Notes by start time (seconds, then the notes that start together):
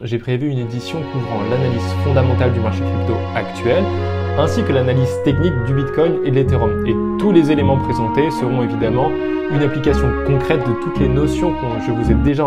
0.57 F#2 C#4 F#4 A#4
2.81 F4 B4
3.56 F4
3.98 G#4
4.86 B4
5.28 F#1 F#2 F#3 A#4
5.70 G#4
6.06 F#4 C#5 F#5
6.45 F1 F2 G#3 G#4
6.86 F4
7.21 C#5 B5
7.26 C#4
7.58 F#1 F#2 A#3 D#4
8.38 C#5 F#5 A#5
8.42 C#4
8.79 C#2 D#4
8.84 F#4
9.54 A#4 C#5 F#5 A#5
9.88 C#2 C#4 G#4
10.26 F#4
10.61 F4 C#5 F5 G#5
10.97 C2 D#4 F#4
11.38 D#4
11.71 C4 D#5 G#5
12.06 C#2 A#3
12.11 C#4